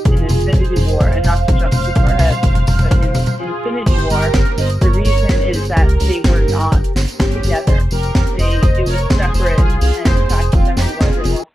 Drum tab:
CC |----------------|----------------|x---------------|----------------|
HH |xxoxxxoxxxoxxxox|xxoxxxoxxxox----|xxoxxxoxxxoxxxox|xxoxxxoxxxoxxxox|
TB |x-xxx-xxx-xxx-xx|x-xxx-xxx-xx----|x-xxx-xxx-xxx-xx|x-xxx-xxx-xxx-xx|
SD |----------------|----------------|----o-------o---|----o-----o-o---|
T2 |o-o-o-o-o-o-o-o-|oooooooooooo----|----------------|----------------|
BD |o---o---o---o---|o---o---o-------|o---o---o---o---|o---o---o---o---|

CC |----------------|----------------|
HH |xxoxxxoxxxoxxxox|xxoxxxoxxxoxxxox|
TB |x-xxx-xxx-xxx-xx|x-xxx-xxx-xxx-xx|
SD |----o-------o---|----o-----o-o---|
T2 |----------------|----------------|
BD |o---o---o---o---|o---o---o---o---|